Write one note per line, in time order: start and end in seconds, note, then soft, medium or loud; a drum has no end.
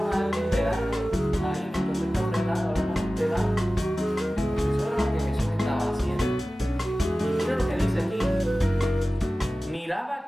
0.00 0.50 E3 medium
0.00 0.19 G#4 medium
0.12 0.49 E2 medium
0.12 0.51 G3 soft
0.12 0.51 D4 soft
0.12 0.51 F#4 soft
0.12 closed hi-hat soft
0.17 0.33 A4 medium
0.33 0.58 B4 medium
0.33 cross-stick medium
0.33 closed hi-hat soft
0.51 1.09 A1 medium
0.51 1.11 A3 medium
0.51 0.69 C#4 soft
0.51 0.69 G4 soft
0.51 0.70 A#4 medium
0.51 kick medium
0.51 closed hi-hat medium
0.57 0.75 C#5 medium
0.71 1.09 C#4 medium
0.71 1.09 G4 medium
0.71 1.10 A#4 medium
0.71 closed hi-hat soft
0.76 0.98 A#4 medium
0.93 1.15 A4 medium
0.93 cross-stick medium
0.93 closed hi-hat soft
1.12 1.32 C#2 medium
1.12 1.70 F#3 medium
1.12 1.70 C#4 medium
1.12 1.71 E4 medium
1.12 kick medium
1.12 closed hi-hat soft
1.17 1.39 G#4 medium
1.33 1.52 D2 medium
1.33 2.12 D3 medium
1.33 kick medium
1.33 closed hi-hat soft
1.38 1.56 F#4 medium
1.54 1.81 A3 medium
1.54 closed hi-hat soft
1.74 2.12 D2 medium
1.74 2.32 F#3 medium
1.74 2.32 C#4 medium
1.74 2.32 E4 medium
1.74 cross-stick medium
1.74 closed hi-hat soft
1.79 1.99 C#4 medium
1.94 2.16 E4 medium
1.94 closed hi-hat soft
2.14 2.71 A1 medium
2.14 2.93 A2 medium
2.14 2.29 F#4 medium
2.14 kick medium
2.14 closed hi-hat medium
2.34 2.72 F#3 medium
2.34 2.72 C#4 medium
2.34 2.73 E4 medium
2.34 cross-stick medium
2.34 closed hi-hat soft
2.55 closed hi-hat soft
2.75 2.94 D2 medium
2.75 3.33 F#3 medium
2.75 3.33 C4 medium
2.75 3.33 D#4 medium
2.75 kick medium
2.75 closed hi-hat soft
2.96 3.15 G#1 medium
2.96 3.75 G#2 medium
2.96 kick medium
2.96 cross-stick medium
2.96 closed hi-hat medium
3.17 3.43 A#4 medium
3.17 closed hi-hat soft
3.35 3.73 G#1 medium
3.35 3.94 F#3 medium
3.35 3.94 C4 soft
3.35 3.94 D#4 medium
3.35 closed hi-hat soft
3.41 3.61 G#4 medium
3.57 3.82 F4 medium
3.57 cross-stick medium
3.57 closed hi-hat soft
3.77 4.33 D#2 medium
3.77 4.55 D#3 medium
3.77 kick medium
3.77 closed hi-hat medium
3.81 3.99 F#4 medium
3.97 4.34 F#3 medium
3.97 4.34 C4 medium
3.97 4.34 D#4 medium
3.97 4.23 G#4 medium
3.97 closed hi-hat soft
4.17 4.39 A#4 medium
4.17 cross-stick medium
4.17 closed hi-hat soft
4.36 4.56 C2 medium
4.36 4.94 G#3 medium
4.36 4.94 B3 soft
4.36 4.95 E4 medium
4.36 kick medium
4.36 closed hi-hat soft
4.40 5.36 G#4 medium
4.56 4.76 C#2 medium
4.56 5.36 C#3 medium
4.56 kick medium
4.56 closed hi-hat medium
4.79 closed hi-hat soft
4.97 5.35 C#2 medium
4.97 5.55 G#3 medium
4.97 5.55 B3 medium
4.97 5.56 E4 medium
4.97 cross-stick medium
4.97 closed hi-hat soft
5.19 closed hi-hat soft
5.37 5.95 G#1 medium
5.37 6.16 G#2 soft
5.37 kick medium
5.37 closed hi-hat medium
5.59 6.16 G#3 medium
5.59 6.16 B3 medium
5.59 6.16 E4 medium
5.59 cross-stick soft
5.59 closed hi-hat soft
5.80 6.04 G#4 medium
5.80 closed hi-hat soft
5.99 6.18 C#2 medium
5.99 6.26 F4 medium
5.99 kick soft
5.99 closed hi-hat soft
6.19 6.38 B1 medium
6.19 6.98 B3 medium
6.19 6.46 D4 medium
6.19 6.46 A4 medium
6.19 6.46 C#5 medium
6.19 kick medium
6.19 cross-stick medium
6.19 closed hi-hat medium
6.24 6.42 F#4 medium
6.39 6.66 A3 soft
6.39 closed hi-hat soft
6.59 6.97 B1 medium
6.59 6.87 D4 medium
6.59 6.87 A4 medium
6.59 6.87 C#5 medium
6.59 closed hi-hat soft
6.64 6.82 C#4 medium
6.79 7.06 F#4 medium
6.79 cross-stick medium
6.79 closed hi-hat soft
6.99 7.56 E2 medium
6.99 7.78 E3 medium
6.99 7.17 G#3 soft
6.99 7.17 D4 medium
6.99 7.17 F#4 medium
6.99 kick medium
6.99 closed hi-hat medium
7.05 7.25 G#4 medium
7.19 7.77 G#3 medium
7.19 7.77 D4 medium
7.19 7.77 F#4 medium
7.19 closed hi-hat soft
7.24 7.47 A4 medium
7.40 cross-stick medium
7.40 closed hi-hat soft
7.45 7.59 G#4 medium
7.58 7.79 B1 medium
7.58 7.72 F#4 medium
7.58 kick medium
7.58 closed hi-hat soft
7.71 7.85 D4 medium
7.79 7.99 A1 medium
7.79 8.59 A2 medium
7.79 8.06 F#3 medium
7.79 8.07 C#4 medium
7.79 7.98 C#4 medium
7.79 8.07 E4 medium
7.79 kick medium
7.79 closed hi-hat medium
7.96 8.11 E4 medium
7.96 closed hi-hat soft
8.10 8.25 A4 medium
8.20 8.58 A1 medium
8.20 8.59 F#3 medium
8.20 8.59 C#4 medium
8.20 8.59 E4 medium
8.20 8.42 C#5 medium
8.20 cross-stick medium
8.20 closed hi-hat soft
8.40 closed hi-hat soft
8.45 8.66 B4 medium
8.60 9.18 F#1 medium
8.60 9.21 F#3 medium
8.60 8.78 D4 medium
8.60 8.78 E4 medium
8.60 8.79 A#4 medium
8.60 kick medium
8.60 closed hi-hat medium
8.64 9.03 A#4 medium
8.81 9.19 D4 medium
8.81 9.19 E4 medium
8.81 9.19 A#4 medium
8.81 cross-stick medium
8.81 closed hi-hat soft
9.01 closed hi-hat soft
9.20 9.40 F#2 medium
9.20 9.76 A3 medium
9.20 9.76 D4 medium
9.20 9.76 F#4 medium
9.20 kick soft
9.20 closed hi-hat soft
9.40 9.61 B1 medium
9.40 9.76 B2 medium
9.40 kick medium
9.40 cross-stick medium
9.40 closed hi-hat soft
9.61 closed hi-hat soft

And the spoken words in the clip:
a alguien velando ahí mientras usted está ofrendando a ver cuánto usted da. Porque eso era lo que Jesús estaba haciendo. Y mira lo que dice aquí. Miraba